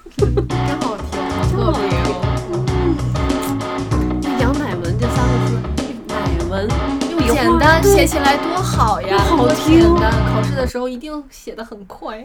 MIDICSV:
0, 0, Header, 1, 5, 480
1, 0, Start_track
1, 0, Tempo, 620476
1, 147, Time_signature, 4, 2, 24, 8
1, 8278, End_track
2, 0, Start_track
2, 0, Title_t, "Overdriven electric guitar"
2, 0, Program_c, 0, 29
2, 386, Note_on_c, 0, 61, 71
2, 390, Note_on_c, 0, 66, 73
2, 392, Note_on_c, 0, 69, 77
2, 401, Note_on_c, 0, 78, 88
2, 546, Note_off_c, 0, 61, 0
2, 548, Note_off_c, 0, 66, 0
2, 549, Note_off_c, 0, 69, 0
2, 553, Note_off_c, 0, 78, 0
2, 870, Note_on_c, 0, 61, 58
2, 872, Note_on_c, 0, 66, 56
2, 877, Note_on_c, 0, 69, 61
2, 878, Note_on_c, 0, 78, 52
2, 999, Note_off_c, 0, 61, 0
2, 1000, Note_off_c, 0, 66, 0
2, 1002, Note_off_c, 0, 69, 0
2, 1003, Note_off_c, 0, 78, 0
2, 1011, Note_on_c, 0, 69, 47
2, 1011, Note_on_c, 0, 75, 49
2, 1015, Note_on_c, 0, 66, 46
2, 1021, Note_on_c, 0, 61, 36
2, 1104, Note_off_c, 0, 61, 0
2, 1106, Note_off_c, 0, 66, 0
2, 1109, Note_off_c, 0, 69, 0
2, 1109, Note_off_c, 0, 75, 0
2, 1346, Note_on_c, 0, 61, 70
2, 1354, Note_on_c, 0, 66, 70
2, 1358, Note_on_c, 0, 69, 63
2, 1358, Note_on_c, 0, 78, 73
2, 1477, Note_off_c, 0, 61, 0
2, 1478, Note_off_c, 0, 69, 0
2, 1480, Note_off_c, 0, 78, 0
2, 1481, Note_off_c, 0, 66, 0
2, 1483, Note_on_c, 0, 75, 57
2, 1487, Note_on_c, 0, 69, 57
2, 1495, Note_on_c, 0, 66, 50
2, 1496, Note_on_c, 0, 61, 47
2, 1583, Note_off_c, 0, 61, 0
2, 1583, Note_off_c, 0, 66, 0
2, 1585, Note_off_c, 0, 75, 0
2, 1587, Note_off_c, 0, 69, 0
2, 1724, Note_on_c, 0, 75, 60
2, 1728, Note_on_c, 0, 69, 60
2, 1732, Note_on_c, 0, 66, 71
2, 1736, Note_on_c, 0, 61, 60
2, 1821, Note_off_c, 0, 61, 0
2, 1823, Note_off_c, 0, 66, 0
2, 1824, Note_off_c, 0, 69, 0
2, 1827, Note_off_c, 0, 75, 0
2, 2069, Note_on_c, 0, 61, 70
2, 2070, Note_on_c, 0, 66, 69
2, 2076, Note_on_c, 0, 69, 79
2, 2077, Note_on_c, 0, 78, 73
2, 2193, Note_off_c, 0, 69, 0
2, 2199, Note_off_c, 0, 66, 0
2, 2199, Note_off_c, 0, 78, 0
2, 2228, Note_off_c, 0, 61, 0
2, 2435, Note_on_c, 0, 75, 54
2, 2443, Note_on_c, 0, 69, 58
2, 2445, Note_on_c, 0, 66, 53
2, 2450, Note_on_c, 0, 61, 52
2, 2536, Note_off_c, 0, 61, 0
2, 2542, Note_off_c, 0, 75, 0
2, 2543, Note_off_c, 0, 66, 0
2, 2546, Note_off_c, 0, 69, 0
2, 2546, Note_on_c, 0, 61, 82
2, 2552, Note_on_c, 0, 66, 76
2, 2555, Note_on_c, 0, 69, 81
2, 2557, Note_on_c, 0, 75, 85
2, 2676, Note_off_c, 0, 75, 0
2, 2682, Note_off_c, 0, 69, 0
2, 2684, Note_off_c, 0, 66, 0
2, 2707, Note_off_c, 0, 61, 0
2, 2785, Note_on_c, 0, 61, 56
2, 2790, Note_on_c, 0, 66, 59
2, 2792, Note_on_c, 0, 69, 64
2, 2795, Note_on_c, 0, 75, 69
2, 2916, Note_off_c, 0, 75, 0
2, 2917, Note_off_c, 0, 61, 0
2, 2919, Note_off_c, 0, 66, 0
2, 2920, Note_off_c, 0, 69, 0
2, 3283, Note_on_c, 0, 61, 70
2, 3287, Note_on_c, 0, 66, 84
2, 3290, Note_on_c, 0, 69, 72
2, 3295, Note_on_c, 0, 78, 78
2, 3411, Note_off_c, 0, 69, 0
2, 3414, Note_off_c, 0, 66, 0
2, 3415, Note_off_c, 0, 78, 0
2, 3435, Note_off_c, 0, 61, 0
2, 3891, Note_on_c, 0, 75, 69
2, 3898, Note_on_c, 0, 69, 65
2, 3900, Note_on_c, 0, 66, 64
2, 3904, Note_on_c, 0, 61, 62
2, 3984, Note_off_c, 0, 61, 0
2, 3990, Note_off_c, 0, 66, 0
2, 3990, Note_off_c, 0, 69, 0
2, 3993, Note_on_c, 0, 61, 75
2, 3995, Note_off_c, 0, 75, 0
2, 3999, Note_on_c, 0, 66, 76
2, 4000, Note_on_c, 0, 69, 88
2, 4004, Note_on_c, 0, 75, 77
2, 4214, Note_off_c, 0, 61, 0
2, 4218, Note_off_c, 0, 66, 0
2, 4218, Note_off_c, 0, 69, 0
2, 4220, Note_off_c, 0, 75, 0
2, 4715, Note_on_c, 0, 61, 62
2, 4717, Note_on_c, 0, 66, 69
2, 4722, Note_on_c, 0, 69, 66
2, 4723, Note_on_c, 0, 75, 73
2, 4837, Note_off_c, 0, 75, 0
2, 4841, Note_off_c, 0, 61, 0
2, 4841, Note_off_c, 0, 69, 0
2, 4843, Note_off_c, 0, 66, 0
2, 5178, Note_on_c, 0, 61, 95
2, 5181, Note_on_c, 0, 66, 92
2, 5183, Note_on_c, 0, 69, 96
2, 5189, Note_on_c, 0, 75, 100
2, 5308, Note_off_c, 0, 75, 0
2, 5312, Note_off_c, 0, 69, 0
2, 5313, Note_off_c, 0, 66, 0
2, 5348, Note_off_c, 0, 61, 0
2, 5552, Note_on_c, 0, 75, 85
2, 5554, Note_on_c, 0, 69, 69
2, 5558, Note_on_c, 0, 66, 70
2, 5562, Note_on_c, 0, 61, 69
2, 5653, Note_off_c, 0, 61, 0
2, 5654, Note_off_c, 0, 66, 0
2, 5657, Note_off_c, 0, 69, 0
2, 5661, Note_off_c, 0, 75, 0
2, 5895, Note_on_c, 0, 61, 62
2, 5900, Note_on_c, 0, 69, 82
2, 5901, Note_on_c, 0, 66, 78
2, 5904, Note_on_c, 0, 75, 87
2, 6025, Note_off_c, 0, 75, 0
2, 6029, Note_off_c, 0, 69, 0
2, 6036, Note_off_c, 0, 66, 0
2, 6060, Note_off_c, 0, 61, 0
2, 6279, Note_on_c, 0, 78, 56
2, 6282, Note_on_c, 0, 69, 56
2, 6285, Note_on_c, 0, 66, 53
2, 6290, Note_on_c, 0, 61, 46
2, 6369, Note_off_c, 0, 61, 0
2, 6372, Note_off_c, 0, 66, 0
2, 6373, Note_off_c, 0, 69, 0
2, 6378, Note_on_c, 0, 61, 81
2, 6381, Note_on_c, 0, 66, 93
2, 6382, Note_off_c, 0, 78, 0
2, 6383, Note_on_c, 0, 69, 98
2, 6388, Note_on_c, 0, 75, 91
2, 6606, Note_off_c, 0, 61, 0
2, 6607, Note_off_c, 0, 66, 0
2, 6608, Note_off_c, 0, 69, 0
2, 6611, Note_off_c, 0, 75, 0
2, 7097, Note_on_c, 0, 61, 78
2, 7100, Note_on_c, 0, 66, 93
2, 7105, Note_on_c, 0, 69, 85
2, 7106, Note_on_c, 0, 75, 80
2, 7218, Note_off_c, 0, 75, 0
2, 7224, Note_off_c, 0, 69, 0
2, 7229, Note_off_c, 0, 66, 0
2, 7261, Note_off_c, 0, 61, 0
2, 7334, Note_on_c, 0, 61, 90
2, 7335, Note_on_c, 0, 66, 97
2, 7339, Note_on_c, 0, 69, 92
2, 7345, Note_on_c, 0, 75, 102
2, 7499, Note_off_c, 0, 61, 0
2, 7500, Note_off_c, 0, 66, 0
2, 7502, Note_off_c, 0, 69, 0
2, 7505, Note_off_c, 0, 75, 0
2, 7705, Note_on_c, 0, 75, 55
2, 7714, Note_on_c, 0, 66, 59
2, 7714, Note_on_c, 0, 69, 54
2, 7718, Note_on_c, 0, 61, 52
2, 7810, Note_off_c, 0, 61, 0
2, 7815, Note_off_c, 0, 75, 0
2, 7817, Note_off_c, 0, 66, 0
2, 7819, Note_off_c, 0, 69, 0
2, 7819, Note_on_c, 0, 61, 76
2, 7826, Note_on_c, 0, 66, 76
2, 7828, Note_on_c, 0, 69, 80
2, 7834, Note_on_c, 0, 75, 96
2, 8047, Note_off_c, 0, 61, 0
2, 8050, Note_off_c, 0, 66, 0
2, 8051, Note_off_c, 0, 69, 0
2, 8054, Note_off_c, 0, 75, 0
2, 8278, End_track
3, 0, Start_track
3, 0, Title_t, "Upright bass"
3, 0, Program_c, 1, 32
3, 150, Note_on_c, 1, 35, 80
3, 341, Note_off_c, 1, 35, 0
3, 387, Note_on_c, 1, 35, 87
3, 495, Note_off_c, 1, 35, 0
3, 770, Note_on_c, 1, 39, 73
3, 852, Note_off_c, 1, 39, 0
3, 1006, Note_on_c, 1, 42, 68
3, 1089, Note_off_c, 1, 42, 0
3, 1108, Note_on_c, 1, 35, 92
3, 1300, Note_off_c, 1, 35, 0
3, 1483, Note_on_c, 1, 35, 84
3, 1568, Note_off_c, 1, 35, 0
3, 1727, Note_on_c, 1, 47, 82
3, 1810, Note_off_c, 1, 47, 0
3, 1970, Note_on_c, 1, 36, 84
3, 2052, Note_off_c, 1, 36, 0
3, 2072, Note_on_c, 1, 35, 89
3, 2263, Note_off_c, 1, 35, 0
3, 2310, Note_on_c, 1, 35, 95
3, 2418, Note_off_c, 1, 35, 0
3, 2683, Note_on_c, 1, 33, 91
3, 2768, Note_off_c, 1, 33, 0
3, 2923, Note_on_c, 1, 33, 78
3, 3030, Note_off_c, 1, 33, 0
3, 3030, Note_on_c, 1, 35, 84
3, 3222, Note_off_c, 1, 35, 0
3, 3408, Note_on_c, 1, 35, 76
3, 3510, Note_off_c, 1, 35, 0
3, 3510, Note_on_c, 1, 33, 79
3, 3702, Note_off_c, 1, 33, 0
3, 3756, Note_on_c, 1, 35, 81
3, 3861, Note_off_c, 1, 35, 0
3, 3989, Note_on_c, 1, 35, 100
3, 4289, Note_off_c, 1, 35, 0
3, 4374, Note_on_c, 1, 38, 91
3, 4454, Note_off_c, 1, 38, 0
3, 4718, Note_on_c, 1, 39, 86
3, 4906, Note_off_c, 1, 39, 0
3, 4959, Note_on_c, 1, 30, 93
3, 5147, Note_off_c, 1, 30, 0
3, 5676, Note_on_c, 1, 33, 82
3, 5780, Note_off_c, 1, 33, 0
3, 5806, Note_on_c, 1, 36, 82
3, 5889, Note_off_c, 1, 36, 0
3, 5909, Note_on_c, 1, 35, 96
3, 6208, Note_off_c, 1, 35, 0
3, 6287, Note_on_c, 1, 39, 86
3, 6369, Note_off_c, 1, 39, 0
3, 6631, Note_on_c, 1, 35, 86
3, 6870, Note_off_c, 1, 35, 0
3, 6870, Note_on_c, 1, 33, 88
3, 7061, Note_off_c, 1, 33, 0
3, 7245, Note_on_c, 1, 35, 82
3, 7328, Note_off_c, 1, 35, 0
3, 7486, Note_on_c, 1, 35, 93
3, 7594, Note_off_c, 1, 35, 0
3, 7594, Note_on_c, 1, 37, 88
3, 7723, Note_off_c, 1, 37, 0
3, 7723, Note_on_c, 1, 36, 88
3, 7807, Note_off_c, 1, 36, 0
3, 7830, Note_on_c, 1, 35, 96
3, 8129, Note_off_c, 1, 35, 0
3, 8203, Note_on_c, 1, 38, 82
3, 8278, Note_off_c, 1, 38, 0
3, 8278, End_track
4, 0, Start_track
4, 0, Title_t, "Muted overdriven electric guitar strokes"
4, 630, Note_on_c, 9, 29, 36
4, 707, Note_off_c, 9, 29, 0
4, 767, Note_on_c, 9, 29, 45
4, 844, Note_off_c, 9, 29, 0
4, 1113, Note_on_c, 9, 29, 29
4, 1191, Note_off_c, 9, 29, 0
4, 1248, Note_on_c, 9, 29, 45
4, 1326, Note_off_c, 9, 29, 0
4, 1592, Note_on_c, 9, 29, 38
4, 1669, Note_off_c, 9, 29, 0
4, 1830, Note_on_c, 9, 29, 34
4, 1908, Note_off_c, 9, 29, 0
4, 1960, Note_on_c, 9, 29, 34
4, 2037, Note_off_c, 9, 29, 0
4, 2202, Note_on_c, 9, 29, 42
4, 2280, Note_off_c, 9, 29, 0
4, 2309, Note_on_c, 9, 29, 35
4, 2386, Note_off_c, 9, 29, 0
4, 2685, Note_on_c, 9, 29, 42
4, 2763, Note_off_c, 9, 29, 0
4, 2925, Note_on_c, 9, 29, 34
4, 3002, Note_off_c, 9, 29, 0
4, 3028, Note_on_c, 9, 29, 40
4, 3106, Note_off_c, 9, 29, 0
4, 3176, Note_on_c, 9, 29, 46
4, 3253, Note_off_c, 9, 29, 0
4, 3418, Note_on_c, 9, 29, 37
4, 3495, Note_off_c, 9, 29, 0
4, 3521, Note_on_c, 9, 29, 40
4, 3599, Note_off_c, 9, 29, 0
4, 3653, Note_on_c, 9, 29, 42
4, 3730, Note_off_c, 9, 29, 0
4, 4366, Note_on_c, 9, 29, 45
4, 4443, Note_off_c, 9, 29, 0
4, 4476, Note_on_c, 9, 29, 39
4, 4554, Note_off_c, 9, 29, 0
4, 4847, Note_on_c, 9, 29, 39
4, 4924, Note_off_c, 9, 29, 0
4, 4949, Note_on_c, 9, 29, 39
4, 5026, Note_off_c, 9, 29, 0
4, 5080, Note_on_c, 9, 29, 43
4, 5157, Note_off_c, 9, 29, 0
4, 5317, Note_on_c, 9, 29, 40
4, 5394, Note_off_c, 9, 29, 0
4, 5423, Note_on_c, 9, 29, 39
4, 5501, Note_off_c, 9, 29, 0
4, 5662, Note_on_c, 9, 29, 39
4, 5740, Note_off_c, 9, 29, 0
4, 5790, Note_on_c, 9, 29, 43
4, 5868, Note_off_c, 9, 29, 0
4, 6035, Note_on_c, 9, 29, 47
4, 6112, Note_off_c, 9, 29, 0
4, 6140, Note_on_c, 9, 29, 41
4, 6218, Note_off_c, 9, 29, 0
4, 6614, Note_on_c, 9, 29, 41
4, 6691, Note_off_c, 9, 29, 0
4, 6754, Note_on_c, 9, 29, 33
4, 6831, Note_off_c, 9, 29, 0
4, 6992, Note_on_c, 9, 29, 53
4, 7069, Note_off_c, 9, 29, 0
4, 7227, Note_on_c, 9, 29, 39
4, 7305, Note_off_c, 9, 29, 0
4, 7577, Note_on_c, 9, 29, 41
4, 7654, Note_off_c, 9, 29, 0
4, 8197, Note_on_c, 9, 29, 46
4, 8274, Note_off_c, 9, 29, 0
4, 8278, End_track
5, 0, Start_track
5, 0, Title_t, "Drums"
5, 147, Note_on_c, 9, 42, 75
5, 148, Note_on_c, 9, 36, 94
5, 224, Note_off_c, 9, 42, 0
5, 225, Note_off_c, 9, 36, 0
5, 393, Note_on_c, 9, 42, 58
5, 470, Note_off_c, 9, 42, 0
5, 524, Note_on_c, 9, 42, 54
5, 601, Note_off_c, 9, 42, 0
5, 629, Note_on_c, 9, 42, 91
5, 633, Note_on_c, 9, 38, 90
5, 706, Note_off_c, 9, 42, 0
5, 711, Note_off_c, 9, 38, 0
5, 761, Note_on_c, 9, 42, 33
5, 838, Note_off_c, 9, 42, 0
5, 870, Note_on_c, 9, 42, 71
5, 947, Note_off_c, 9, 42, 0
5, 1003, Note_on_c, 9, 38, 34
5, 1006, Note_on_c, 9, 42, 53
5, 1080, Note_off_c, 9, 38, 0
5, 1083, Note_off_c, 9, 42, 0
5, 1106, Note_on_c, 9, 36, 83
5, 1113, Note_on_c, 9, 42, 87
5, 1183, Note_off_c, 9, 36, 0
5, 1191, Note_off_c, 9, 42, 0
5, 1348, Note_on_c, 9, 42, 67
5, 1426, Note_off_c, 9, 42, 0
5, 1473, Note_on_c, 9, 42, 52
5, 1480, Note_on_c, 9, 38, 40
5, 1482, Note_on_c, 9, 36, 92
5, 1550, Note_off_c, 9, 42, 0
5, 1557, Note_off_c, 9, 38, 0
5, 1560, Note_off_c, 9, 36, 0
5, 1587, Note_on_c, 9, 38, 95
5, 1587, Note_on_c, 9, 42, 76
5, 1664, Note_off_c, 9, 38, 0
5, 1664, Note_off_c, 9, 42, 0
5, 1718, Note_on_c, 9, 42, 31
5, 1726, Note_on_c, 9, 36, 79
5, 1795, Note_off_c, 9, 42, 0
5, 1803, Note_off_c, 9, 36, 0
5, 1834, Note_on_c, 9, 42, 79
5, 1911, Note_off_c, 9, 42, 0
5, 1960, Note_on_c, 9, 42, 43
5, 2038, Note_off_c, 9, 42, 0
5, 2071, Note_on_c, 9, 36, 96
5, 2073, Note_on_c, 9, 42, 83
5, 2148, Note_off_c, 9, 36, 0
5, 2151, Note_off_c, 9, 42, 0
5, 2315, Note_on_c, 9, 42, 60
5, 2392, Note_off_c, 9, 42, 0
5, 2442, Note_on_c, 9, 42, 54
5, 2445, Note_on_c, 9, 36, 93
5, 2520, Note_off_c, 9, 42, 0
5, 2523, Note_off_c, 9, 36, 0
5, 2549, Note_on_c, 9, 42, 86
5, 2553, Note_on_c, 9, 38, 102
5, 2626, Note_off_c, 9, 42, 0
5, 2631, Note_off_c, 9, 38, 0
5, 2681, Note_on_c, 9, 42, 35
5, 2759, Note_off_c, 9, 42, 0
5, 2791, Note_on_c, 9, 42, 66
5, 2869, Note_off_c, 9, 42, 0
5, 2925, Note_on_c, 9, 38, 33
5, 2927, Note_on_c, 9, 42, 52
5, 3002, Note_off_c, 9, 38, 0
5, 3005, Note_off_c, 9, 42, 0
5, 3027, Note_on_c, 9, 36, 79
5, 3031, Note_on_c, 9, 42, 90
5, 3104, Note_off_c, 9, 36, 0
5, 3109, Note_off_c, 9, 42, 0
5, 3268, Note_on_c, 9, 42, 67
5, 3346, Note_off_c, 9, 42, 0
5, 3397, Note_on_c, 9, 42, 50
5, 3404, Note_on_c, 9, 38, 35
5, 3405, Note_on_c, 9, 36, 84
5, 3474, Note_off_c, 9, 42, 0
5, 3482, Note_off_c, 9, 36, 0
5, 3482, Note_off_c, 9, 38, 0
5, 3512, Note_on_c, 9, 38, 51
5, 3512, Note_on_c, 9, 42, 80
5, 3589, Note_off_c, 9, 38, 0
5, 3589, Note_off_c, 9, 42, 0
5, 3641, Note_on_c, 9, 42, 30
5, 3645, Note_on_c, 9, 48, 51
5, 3718, Note_off_c, 9, 42, 0
5, 3722, Note_off_c, 9, 48, 0
5, 3748, Note_on_c, 9, 45, 84
5, 3750, Note_on_c, 9, 42, 82
5, 3825, Note_off_c, 9, 45, 0
5, 3828, Note_off_c, 9, 42, 0
5, 3883, Note_on_c, 9, 42, 51
5, 3887, Note_on_c, 9, 43, 80
5, 3960, Note_off_c, 9, 42, 0
5, 3964, Note_off_c, 9, 43, 0
5, 3989, Note_on_c, 9, 49, 76
5, 3990, Note_on_c, 9, 42, 80
5, 3991, Note_on_c, 9, 36, 104
5, 4067, Note_off_c, 9, 42, 0
5, 4067, Note_off_c, 9, 49, 0
5, 4068, Note_off_c, 9, 36, 0
5, 4230, Note_on_c, 9, 42, 64
5, 4307, Note_off_c, 9, 42, 0
5, 4468, Note_on_c, 9, 42, 94
5, 4472, Note_on_c, 9, 38, 97
5, 4545, Note_off_c, 9, 42, 0
5, 4549, Note_off_c, 9, 38, 0
5, 4712, Note_on_c, 9, 42, 72
5, 4790, Note_off_c, 9, 42, 0
5, 4843, Note_on_c, 9, 36, 92
5, 4843, Note_on_c, 9, 38, 36
5, 4920, Note_off_c, 9, 38, 0
5, 4921, Note_off_c, 9, 36, 0
5, 4952, Note_on_c, 9, 42, 86
5, 5029, Note_off_c, 9, 42, 0
5, 5185, Note_on_c, 9, 42, 79
5, 5188, Note_on_c, 9, 36, 83
5, 5262, Note_off_c, 9, 42, 0
5, 5266, Note_off_c, 9, 36, 0
5, 5323, Note_on_c, 9, 38, 39
5, 5401, Note_off_c, 9, 38, 0
5, 5426, Note_on_c, 9, 38, 122
5, 5426, Note_on_c, 9, 42, 92
5, 5503, Note_off_c, 9, 38, 0
5, 5503, Note_off_c, 9, 42, 0
5, 5566, Note_on_c, 9, 36, 91
5, 5643, Note_off_c, 9, 36, 0
5, 5669, Note_on_c, 9, 42, 81
5, 5747, Note_off_c, 9, 42, 0
5, 5904, Note_on_c, 9, 42, 78
5, 5908, Note_on_c, 9, 36, 107
5, 5982, Note_off_c, 9, 42, 0
5, 5985, Note_off_c, 9, 36, 0
5, 6151, Note_on_c, 9, 42, 72
5, 6229, Note_off_c, 9, 42, 0
5, 6383, Note_on_c, 9, 42, 101
5, 6387, Note_on_c, 9, 38, 102
5, 6460, Note_off_c, 9, 42, 0
5, 6464, Note_off_c, 9, 38, 0
5, 6630, Note_on_c, 9, 42, 76
5, 6707, Note_off_c, 9, 42, 0
5, 6761, Note_on_c, 9, 36, 94
5, 6761, Note_on_c, 9, 38, 36
5, 6838, Note_off_c, 9, 36, 0
5, 6839, Note_off_c, 9, 38, 0
5, 6867, Note_on_c, 9, 42, 93
5, 6944, Note_off_c, 9, 42, 0
5, 7104, Note_on_c, 9, 42, 69
5, 7106, Note_on_c, 9, 36, 83
5, 7181, Note_off_c, 9, 42, 0
5, 7184, Note_off_c, 9, 36, 0
5, 7244, Note_on_c, 9, 38, 43
5, 7321, Note_off_c, 9, 38, 0
5, 7348, Note_on_c, 9, 38, 115
5, 7349, Note_on_c, 9, 42, 84
5, 7426, Note_off_c, 9, 38, 0
5, 7426, Note_off_c, 9, 42, 0
5, 7485, Note_on_c, 9, 36, 78
5, 7562, Note_off_c, 9, 36, 0
5, 7590, Note_on_c, 9, 36, 86
5, 7590, Note_on_c, 9, 42, 84
5, 7667, Note_off_c, 9, 36, 0
5, 7667, Note_off_c, 9, 42, 0
5, 7721, Note_on_c, 9, 36, 94
5, 7798, Note_off_c, 9, 36, 0
5, 7829, Note_on_c, 9, 36, 113
5, 7831, Note_on_c, 9, 42, 77
5, 7906, Note_off_c, 9, 36, 0
5, 7908, Note_off_c, 9, 42, 0
5, 8073, Note_on_c, 9, 42, 68
5, 8150, Note_off_c, 9, 42, 0
5, 8278, End_track
0, 0, End_of_file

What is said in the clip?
真好听，好特别哦。嗯，嗯，你看杨乃文这三个字，就乃文又简单，写起来多好呀，多简单。考试的时候一定写的很快。